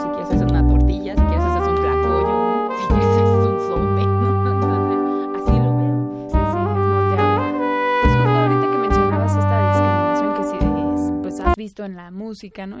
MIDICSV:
0, 0, Header, 1, 4, 480
1, 0, Start_track
1, 0, Tempo, 857143
1, 657, Time_signature, 3, 2, 24, 8
1, 6462, End_track
2, 0, Start_track
2, 0, Title_t, "Cornet"
2, 0, Program_c, 0, 56
2, 0, Note_on_c, 0, 62, 79
2, 410, Note_off_c, 0, 62, 0
2, 654, Note_on_c, 0, 63, 75
2, 771, Note_on_c, 0, 65, 78
2, 779, Note_off_c, 0, 63, 0
2, 896, Note_on_c, 0, 67, 89
2, 904, Note_off_c, 0, 65, 0
2, 1255, Note_on_c, 0, 68, 77
2, 1264, Note_off_c, 0, 67, 0
2, 1497, Note_off_c, 0, 68, 0
2, 1506, Note_on_c, 0, 72, 74
2, 1631, Note_on_c, 0, 68, 82
2, 1640, Note_off_c, 0, 72, 0
2, 1871, Note_on_c, 0, 67, 70
2, 1879, Note_off_c, 0, 68, 0
2, 3307, Note_off_c, 0, 67, 0
2, 3546, Note_on_c, 0, 63, 79
2, 3658, Note_on_c, 0, 65, 78
2, 3666, Note_off_c, 0, 63, 0
2, 3730, Note_on_c, 0, 68, 63
2, 3739, Note_off_c, 0, 65, 0
2, 3778, Note_on_c, 0, 67, 91
2, 3786, Note_off_c, 0, 68, 0
2, 4014, Note_off_c, 0, 67, 0
2, 4017, Note_on_c, 0, 68, 91
2, 4132, Note_on_c, 0, 72, 80
2, 4140, Note_off_c, 0, 68, 0
2, 4211, Note_off_c, 0, 72, 0
2, 4211, Note_on_c, 0, 72, 66
2, 4252, Note_on_c, 0, 71, 105
2, 4261, Note_off_c, 0, 72, 0
2, 4622, Note_on_c, 0, 68, 90
2, 4631, Note_off_c, 0, 71, 0
2, 4745, Note_on_c, 0, 67, 79
2, 4753, Note_off_c, 0, 68, 0
2, 4980, Note_off_c, 0, 67, 0
2, 4983, Note_on_c, 0, 67, 88
2, 5093, Note_off_c, 0, 67, 0
2, 5104, Note_on_c, 0, 63, 73
2, 5132, Note_on_c, 0, 62, 59
2, 5141, Note_off_c, 0, 63, 0
2, 5169, Note_on_c, 0, 63, 71
2, 5177, Note_off_c, 0, 62, 0
2, 5228, Note_on_c, 0, 62, 90
2, 5236, Note_off_c, 0, 63, 0
2, 6181, Note_off_c, 0, 62, 0
2, 6417, Note_on_c, 0, 65, 93
2, 6462, Note_off_c, 0, 65, 0
2, 6462, End_track
3, 0, Start_track
3, 0, Title_t, "Hammered dulcimer"
3, 0, Program_c, 1, 15
3, 0, Note_on_c, 1, 55, 53
3, 162, Note_off_c, 1, 55, 0
3, 168, Note_on_c, 1, 55, 68
3, 168, Note_on_c, 1, 59, 60
3, 171, Note_on_c, 1, 62, 75
3, 412, Note_off_c, 1, 59, 0
3, 414, Note_off_c, 1, 62, 0
3, 685, Note_off_c, 1, 55, 0
3, 1135, Note_on_c, 1, 55, 62
3, 1137, Note_on_c, 1, 58, 45
3, 1142, Note_on_c, 1, 63, 56
3, 1378, Note_off_c, 1, 58, 0
3, 1380, Note_off_c, 1, 63, 0
3, 1623, Note_on_c, 1, 51, 59
3, 1625, Note_on_c, 1, 58, 42
3, 1628, Note_on_c, 1, 63, 61
3, 1647, Note_off_c, 1, 55, 0
3, 1863, Note_off_c, 1, 58, 0
3, 1864, Note_off_c, 1, 63, 0
3, 2128, Note_off_c, 1, 51, 0
3, 2585, Note_on_c, 1, 55, 66
3, 2587, Note_on_c, 1, 62, 72
3, 2589, Note_on_c, 1, 59, 61
3, 2824, Note_off_c, 1, 62, 0
3, 2825, Note_off_c, 1, 59, 0
3, 3051, Note_off_c, 1, 55, 0
3, 3058, Note_on_c, 1, 55, 65
3, 3061, Note_on_c, 1, 59, 59
3, 3063, Note_on_c, 1, 62, 67
3, 3301, Note_off_c, 1, 59, 0
3, 3302, Note_off_c, 1, 62, 0
3, 3569, Note_off_c, 1, 55, 0
3, 4021, Note_on_c, 1, 55, 61
3, 4025, Note_on_c, 1, 59, 51
3, 4028, Note_on_c, 1, 62, 63
3, 4263, Note_off_c, 1, 59, 0
3, 4264, Note_off_c, 1, 62, 0
3, 4485, Note_off_c, 1, 55, 0
3, 4492, Note_on_c, 1, 55, 51
3, 4492, Note_on_c, 1, 59, 49
3, 4497, Note_on_c, 1, 62, 62
3, 4736, Note_off_c, 1, 59, 0
3, 4738, Note_off_c, 1, 62, 0
3, 5448, Note_off_c, 1, 55, 0
3, 5454, Note_on_c, 1, 55, 62
3, 5459, Note_on_c, 1, 59, 56
3, 5460, Note_on_c, 1, 62, 74
3, 5699, Note_off_c, 1, 59, 0
3, 5699, Note_off_c, 1, 62, 0
3, 5929, Note_off_c, 1, 55, 0
3, 5935, Note_on_c, 1, 55, 64
3, 5940, Note_on_c, 1, 59, 56
3, 5941, Note_on_c, 1, 62, 73
3, 6178, Note_off_c, 1, 59, 0
3, 6179, Note_off_c, 1, 62, 0
3, 6444, Note_off_c, 1, 55, 0
3, 6462, End_track
4, 0, Start_track
4, 0, Title_t, "Upright bass"
4, 0, Program_c, 2, 32
4, 182, Note_on_c, 2, 35, 91
4, 469, Note_off_c, 2, 35, 0
4, 657, Note_on_c, 2, 39, 86
4, 1234, Note_off_c, 2, 39, 0
4, 1622, Note_on_c, 2, 43, 93
4, 1910, Note_off_c, 2, 43, 0
4, 2106, Note_on_c, 2, 43, 72
4, 2681, Note_off_c, 2, 43, 0
4, 3069, Note_on_c, 2, 47, 92
4, 3355, Note_off_c, 2, 47, 0
4, 3548, Note_on_c, 2, 43, 74
4, 4122, Note_off_c, 2, 43, 0
4, 4507, Note_on_c, 2, 47, 97
4, 4792, Note_off_c, 2, 47, 0
4, 4986, Note_on_c, 2, 43, 81
4, 5559, Note_off_c, 2, 43, 0
4, 5942, Note_on_c, 2, 41, 87
4, 6227, Note_off_c, 2, 41, 0
4, 6417, Note_on_c, 2, 39, 70
4, 6462, Note_off_c, 2, 39, 0
4, 6462, End_track
0, 0, End_of_file